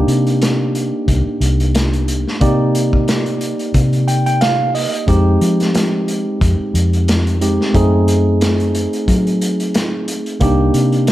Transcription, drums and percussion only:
0.08 closed hi-hat
0.27 closed hi-hat
0.42 snare, closed hi-hat
0.75 closed hi-hat
1.08 kick, closed hi-hat
1.41 closed hi-hat
1.60 closed hi-hat
1.75 snare, closed hi-hat
1.93 closed hi-hat
2.08 closed hi-hat
2.28 snare
2.41 kick, closed hi-hat
2.75 closed hi-hat
2.93 kick
3.08 snare, closed hi-hat
3.26 closed hi-hat
3.41 closed hi-hat
3.59 closed hi-hat
3.74 kick, closed hi-hat
3.93 closed hi-hat
4.08 closed hi-hat
4.26 closed hi-hat
4.41 snare, closed hi-hat
4.75 open hi-hat
4.93 closed hi-hat
5.08 kick, closed hi-hat
5.41 closed hi-hat
5.60 snare, closed hi-hat
5.75 snare, closed hi-hat
6.08 closed hi-hat
6.41 kick, closed hi-hat
6.75 closed hi-hat
6.93 closed hi-hat
7.08 snare, closed hi-hat
7.27 closed hi-hat
7.42 closed hi-hat
7.61 snare
7.75 kick, closed hi-hat
8.08 closed hi-hat
8.41 snare, closed hi-hat
8.60 closed hi-hat
8.75 closed hi-hat
8.93 closed hi-hat
9.08 kick, closed hi-hat
9.27 closed hi-hat
9.41 closed hi-hat
9.60 closed hi-hat
9.74 snare, closed hi-hat
10.08 closed hi-hat
10.26 closed hi-hat
10.41 kick, closed hi-hat
10.74 closed hi-hat
10.92 closed hi-hat
11.07 closed hi-hat

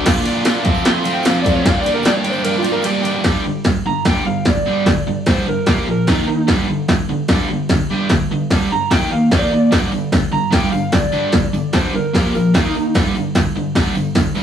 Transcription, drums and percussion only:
0.06 kick, snare, crash
0.25 ride, tambourine
0.35 tambourine
0.45 snare, ride, tambourine
0.65 kick, ride
0.74 tambourine
0.85 snare, ride
0.94 tambourine
1.04 ride, tambourine
1.23 snare, ride, tambourine
1.44 kick, ride, tambourine
1.64 kick, snare, ride, tambourine
1.74 tambourine
1.83 ride, tambourine
1.94 tambourine
2.03 snare, ride, tambourine
2.13 tambourine
2.23 ride, tambourine
2.33 tambourine
2.45 ride
2.54 tambourine
2.62 ride, tambourine
2.73 tambourine
2.82 ride, tambourine
3.03 ride, tambourine
3.24 kick, snare, crash
3.64 kick, snare, crash
4.05 kick, snare, crash
4.45 kick, snare, crash
4.86 kick, snare, crash
5.26 kick, snare, crash
5.66 kick, snare, crash
6.07 kick, snare, crash
6.48 kick, snare, crash
6.88 kick, snare, crash
7.28 kick, snare, crash
7.69 kick, snare, crash
8.09 kick, snare, crash
8.50 kick, snare, crash
8.91 kick, snare, crash
9.31 kick, snare, crash
9.72 kick, snare, tambourine, crash
9.92 tambourine
10.12 kick, snare, tambourine, crash
10.33 tambourine
10.52 kick, snare, crash
10.73 tambourine
10.92 kick, snare, tambourine, crash
11.12 tambourine
11.32 kick, snare, tambourine, crash
11.54 tambourine
11.73 kick, snare, tambourine, crash
11.95 tambourine
12.15 kick, snare, crash
12.35 tambourine
12.54 kick, snare, tambourine, crash
12.75 tambourine
12.94 kick, snare, tambourine, crash
13.15 tambourine
13.35 kick, snare, tambourine, crash
13.56 tambourine
13.75 kick, snare, crash
13.95 tambourine
14.15 kick, snare, tambourine, crash
14.35 tambourine

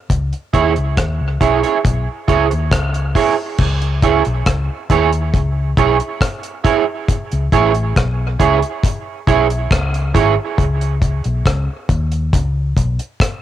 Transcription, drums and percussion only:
0.10 kick, closed hi-hat
0.33 closed hi-hat
0.53 kick, closed hi-hat
0.76 closed hi-hat
0.97 kick, cross-stick, closed hi-hat
1.41 kick, closed hi-hat
1.63 closed hi-hat
1.84 kick, closed hi-hat
2.28 kick, closed hi-hat
2.51 closed hi-hat
2.72 kick, cross-stick, closed hi-hat
2.94 closed hi-hat
3.15 kick, open hi-hat
3.59 kick, crash
3.82 closed hi-hat
4.03 kick, closed hi-hat
4.25 closed hi-hat
4.46 kick, cross-stick, closed hi-hat
4.90 kick, closed hi-hat
5.13 closed hi-hat
5.34 kick, closed hi-hat
5.77 kick, closed hi-hat
6.00 closed hi-hat
6.21 kick, cross-stick, closed hi-hat
6.43 closed hi-hat
6.65 kick, closed hi-hat
7.08 kick, closed hi-hat
7.31 closed hi-hat
7.52 kick, closed hi-hat
7.74 closed hi-hat
7.96 kick, cross-stick, closed hi-hat
8.40 kick, closed hi-hat
8.62 closed hi-hat
8.83 kick, closed hi-hat
9.27 kick, closed hi-hat
9.50 closed hi-hat
9.71 kick, cross-stick, closed hi-hat
9.94 closed hi-hat
10.15 kick, closed hi-hat
10.58 kick, closed hi-hat
10.81 closed hi-hat
11.02 kick, closed hi-hat
11.24 closed hi-hat
11.46 kick, cross-stick, closed hi-hat
11.89 kick, closed hi-hat
12.12 closed hi-hat
12.33 kick, closed hi-hat
12.77 kick, closed hi-hat
12.99 closed hi-hat
13.20 kick, cross-stick, closed hi-hat

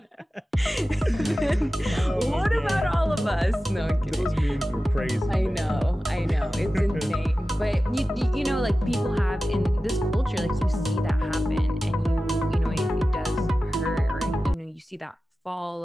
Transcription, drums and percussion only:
0.53 kick
0.77 open hi-hat
1.01 kick
1.13 mid tom
1.25 open hi-hat
1.49 kick
1.73 open hi-hat
1.85 mid tom
1.97 kick
2.21 open hi-hat
2.45 kick
2.69 open hi-hat, mid tom
2.93 kick
3.05 mid tom
3.17 open hi-hat
3.41 kick
3.65 open hi-hat
3.89 kick
4.13 open hi-hat
4.37 kick
4.61 open hi-hat
4.85 kick
4.97 mid tom
5.09 open hi-hat
5.33 kick
5.57 open hi-hat
5.69 mid tom
5.81 kick
6.05 open hi-hat
6.29 kick
6.53 open hi-hat, mid tom
6.77 kick
6.89 mid tom
7.01 open hi-hat
7.25 kick
7.49 open hi-hat
7.73 kick
7.97 open hi-hat
8.21 kick
8.45 open hi-hat
8.69 kick
8.81 mid tom
8.93 open hi-hat
9.17 kick
9.41 open hi-hat
9.53 mid tom
9.65 kick
9.89 open hi-hat
10.13 kick
10.37 open hi-hat, mid tom
10.61 kick
10.73 mid tom
10.85 open hi-hat
11.09 kick
11.33 open hi-hat
11.57 kick
11.81 open hi-hat
12.05 kick
12.29 open hi-hat
12.53 kick
12.65 mid tom
12.77 open hi-hat
13.01 kick
13.25 open hi-hat
13.37 mid tom
13.49 kick
13.73 open hi-hat
13.97 kick
14.21 open hi-hat, mid tom
14.45 kick

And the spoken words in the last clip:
oh what about all of us? No, I'm Those memes were crazy. I man. know, I know, it's insane. but you, you know, like people have in this culture, like you see that happen, and you, you know, it, it does hurt, or you know, you see that fall